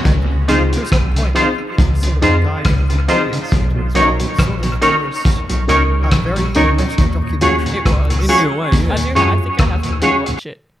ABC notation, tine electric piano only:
X:1
M:4/4
L:1/16
Q:"Swing 16ths" 1/4=69
K:Db
V:1 name="Tine electric piano" clef=bass
D,,2 D,, z C,,2 z2 D,,2 F,, z D,,2 z2 | _C,,2 C,, z B,,,2 z3 C,, D,,2 B,,,2 D,, z | E,,2 E,, z D,,2 z2 E,,2 G,, z E,,2 z2 |]